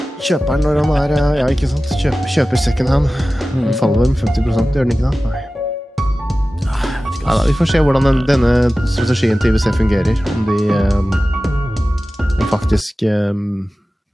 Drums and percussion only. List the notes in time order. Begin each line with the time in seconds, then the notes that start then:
0.30 closed hi-hat
0.52 kick
0.62 closed hi-hat
0.84 kick, closed hi-hat
1.16 kick, closed hi-hat
1.48 kick, snare, closed hi-hat
1.70 closed hi-hat
1.77 closed hi-hat
1.84 closed hi-hat
1.91 kick
2.01 closed hi-hat
2.12 snare, clap
2.23 closed hi-hat
2.34 open hi-hat
2.55 kick, closed hi-hat
2.87 kick, closed hi-hat
3.19 kick, closed hi-hat
3.30 closed hi-hat
3.41 snare, clap, closed hi-hat
3.73 closed hi-hat
3.94 kick
4.05 closed hi-hat
4.27 kick, closed hi-hat
4.59 kick, closed hi-hat
4.91 kick, closed hi-hat
5.12 kick, snare
5.98 kick, closed hi-hat
6.30 kick, closed hi-hat
6.62 kick, closed hi-hat
6.73 closed hi-hat
6.84 snare, clap, closed hi-hat
7.16 closed hi-hat
7.37 kick
7.48 closed hi-hat
7.69 kick, closed hi-hat
8.01 kick, closed hi-hat
8.34 kick, snare, closed hi-hat
8.55 closed hi-hat
8.62 closed hi-hat
8.69 closed hi-hat
8.77 kick
8.87 closed hi-hat
8.98 snare, clap
9.09 closed hi-hat
9.19 open hi-hat
9.30 cross-stick
9.41 kick, closed hi-hat
9.73 kick, closed hi-hat
10.05 kick, closed hi-hat
10.16 closed hi-hat
10.26 snare, clap, closed hi-hat
10.58 closed hi-hat
10.80 kick
10.91 closed hi-hat
11.12 kick, closed hi-hat
11.44 kick, closed hi-hat
11.77 kick, closed hi-hat
11.98 closed hi-hat
12.03 closed hi-hat
12.09 closed hi-hat
12.14 closed hi-hat
12.20 kick
12.30 closed hi-hat
12.41 snare, clap
12.51 closed hi-hat
12.62 kick
12.73 cross-stick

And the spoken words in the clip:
kjøper den når han er eh, Ja, ikke sant. Kjøper, kjøper second hand. Mm. Faller vel med 50 gjør den ikke da? Nei. Ah, ikke, ja, da, vi får se hvordan den, denne strategien til IWC fungerer. Om de um, Om faktisk um,